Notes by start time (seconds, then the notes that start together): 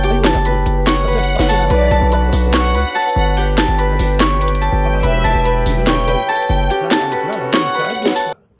Already playing: F#1 A4 B4 C#5 A5 B5 C#6
0.03 G4 G5, closed hi-hat
0.24 A4 A5, snare, clap, closed hi-hat
0.35 F#1, closed hi-hat
0.45 B4 B5, closed hi-hat
0.66 F#1, closed hi-hat
0.86 C#5 F#5 C#6, snare, clap, closed hi-hat
1.08 B4 B5, closed hi-hat
1.13 closed hi-hat
1.18 closed hi-hat
1.23 closed hi-hat
1.29 closed hi-hat
1.35 F#1, snare, closed hi-hat
1.42 closed hi-hat
1.48 A4 A5, open hi-hat
1.70 B1 D4 F#4 B4 D5 F#5 B5, closed hi-hat
1.91 B1 A4 A5, closed hi-hat
2.01 B1
2.12 B4 B5, closed hi-hat
2.33 B1, open hi-hat
2.54 C#5 F#5 C#6, snare, clap, closed hi-hat
2.74 C#2 B4 B5, closed hi-hat
2.95 A4 A5, closed hi-hat
3.02 closed hi-hat
3.09 closed hi-hat
3.16 G1 F#5
3.37 D4 G4 G5, closed hi-hat
3.57 A4 A5, snare, clap, closed hi-hat
3.68 G1, closed hi-hat
3.78 B4 B5, closed hi-hat
3.99 G1, open hi-hat
4.20 C#5 C#6, snare, clap, closed hi-hat
4.41 B4 B5, closed hi-hat
4.48 closed hi-hat
4.55 closed hi-hat
4.61 A4 A5, closed hi-hat
4.72 G1
4.83 G5
5.03 E1 E4 B4 E5 B5, closed hi-hat
5.24 E1 A4 A5, closed hi-hat
5.35 E1
5.45 B4 B5, closed hi-hat
5.66 E1, open hi-hat
5.87 C#5 G5 C#6, snare, clap, closed hi-hat
6.07 B4 B5, closed hi-hat
6.28 A4 A5, closed hi-hat
6.35 closed hi-hat
6.42 closed hi-hat
6.49 F#1 G5
6.70 C#4 F#4 G4 A4 F#5 G5, closed hi-hat
6.91 A4 A5, snare, clap, closed hi-hat
7.01 closed hi-hat
7.12 B4 B5, closed hi-hat
7.33 closed hi-hat
7.53 C#5 F#5 C#6, snare, clap, closed hi-hat
7.74 B4 B5, closed hi-hat
7.80 closed hi-hat
7.85 closed hi-hat
7.90 closed hi-hat
7.95 closed hi-hat
8.02 snare, closed hi-hat
8.09 closed hi-hat
8.15 A4 A5, open hi-hat